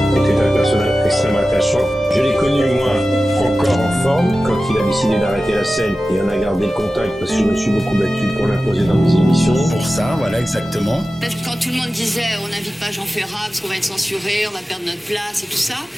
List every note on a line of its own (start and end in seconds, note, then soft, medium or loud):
0.00 3.62 C2 soft
0.00 0.27 G2 soft
0.00 0.17 E5 medium
0.12 0.50 C4 soft
0.12 0.65 D5 medium
0.37 0.75 G4 soft
0.60 0.99 C5 soft
0.60 1.13 F#5 medium
0.85 1.24 D5 soft
1.09 1.49 C5 soft
1.09 1.61 E5 soft
1.34 1.74 D5 soft
1.59 1.99 C5 soft
1.59 2.61 D5 medium
1.84 2.24 D5 soft
2.09 2.49 C5 soft
2.34 2.75 G4 soft
2.59 3.01 C4 soft
2.59 3.66 E5 medium
2.85 3.28 G2 soft
3.12 3.56 C4 soft
3.39 3.67 G2 soft
3.67 8.75 F2 soft
3.67 4.20 F5 medium
3.95 4.39 C3 soft
4.18 4.35 G5 soft
4.23 4.67 A3 soft
4.34 4.50 A5 soft
4.49 4.96 G4 soft
4.49 4.61 B5 soft
4.59 4.71 C6 soft
4.70 4.81 D6 soft
4.79 5.25 C5 soft
4.79 4.92 C6 soft
4.90 5.02 B5 soft
5.01 5.14 A5 soft
5.09 5.55 D#5 soft
5.09 5.26 G5 soft
5.25 5.37 F5 soft
5.38 5.85 A4 soft
5.38 5.97 D#5 medium
5.68 6.17 D#5 soft
5.98 6.49 A4 soft
5.98 6.60 C5 soft
6.31 6.81 D#5 soft
6.63 7.15 C5 soft
6.63 7.31 D5 soft
6.96 7.50 G4 soft
7.29 7.87 A3 soft
7.29 8.78 D#5 soft
7.65 8.26 C3 soft
8.04 8.64 A3 soft
8.42 8.79 C3 soft
8.78 12.30 E1 soft
8.78 12.29 E5 soft
8.88 12.39 B1 soft
8.97 12.48 E3 soft
9.06 12.57 F#3 soft
9.15 12.66 G#3 soft
9.24 12.75 B3 soft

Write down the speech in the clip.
était un personnage extrêmement attachant. Je l'ai connu, moi, encore en forme quand il a décidé d'arrêter la scène et on a gardé le contact parce que je me suis beaucoup battu pour l'imposer dans mes émissions. Pour ça, voilà, exactement. Parce que quand tout le monde disait on n'invite pas Jean Ferrat parce qu'on va être censuré, on va perdre notre place et tout ça,